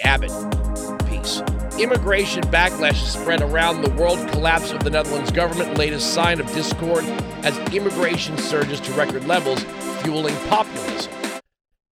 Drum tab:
HH |xxoxxxoxxxoxxxox|xxoxxxoxxxoxxxox|xxoxxxoxxxoxxxox|xxoxxxoxxxoxxxox|
SD |----------------|----------------|----------------|----------------|
BD |o---o---o---o---|o---o---o---o---|o---o---o---o---|o---o---o---o---|

HH |xxoxxxoxxxoxxxox|xxoxxxoxxxoxxxox|
SD |o--o--o-o-----o-|o-----o-o--o--o-|
BD |o---o---o---o---|o---o---o---o---|